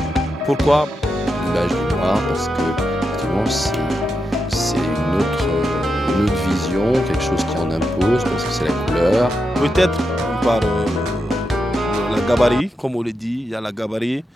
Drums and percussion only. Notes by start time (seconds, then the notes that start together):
0.16 kick, snare
0.59 kick, snare, crash
1.03 kick, crash
1.27 snare, closed hi-hat
1.47 closed hi-hat
1.71 snare, closed hi-hat
1.90 kick, closed hi-hat
2.15 snare, closed hi-hat
2.35 closed hi-hat
2.58 snare, closed hi-hat
2.78 kick, closed hi-hat
3.02 snare, closed hi-hat
3.21 closed hi-hat
3.46 snare, closed hi-hat
3.65 kick, closed hi-hat
3.90 snare, closed hi-hat
4.09 closed hi-hat
4.32 snare, closed hi-hat
4.52 kick, closed hi-hat
4.76 snare, closed hi-hat
4.95 closed hi-hat
5.20 snare, closed hi-hat
5.39 kick, closed hi-hat
5.64 snare, closed hi-hat
5.83 closed hi-hat
6.08 snare, closed hi-hat
6.27 kick, closed hi-hat
6.50 snare, closed hi-hat
6.70 closed hi-hat
6.95 snare, closed hi-hat
7.14 kick, closed hi-hat
7.39 snare, closed hi-hat
7.57 closed hi-hat
7.82 kick, snare, closed hi-hat
8.01 kick, closed hi-hat, tambourine
8.25 snare, closed hi-hat, tambourine
8.45 clap, closed hi-hat, tambourine
8.69 snare, closed hi-hat, tambourine
8.88 kick, closed hi-hat, tambourine
9.12 snare, closed hi-hat, tambourine
9.31 clap, closed hi-hat, tambourine
9.56 snare, closed hi-hat, tambourine
9.75 kick, closed hi-hat, tambourine
9.98 snare, closed hi-hat, tambourine
10.18 clap, closed hi-hat, tambourine
10.42 snare, closed hi-hat, tambourine
10.62 kick, closed hi-hat, tambourine
10.86 snare, closed hi-hat, tambourine
11.06 clap, closed hi-hat, tambourine
11.31 snare, closed hi-hat, tambourine
11.50 kick, closed hi-hat, tambourine
11.73 snare, closed hi-hat, tambourine
11.93 clap, closed hi-hat, tambourine
12.17 snare, closed hi-hat, tambourine
12.37 kick, closed hi-hat, tambourine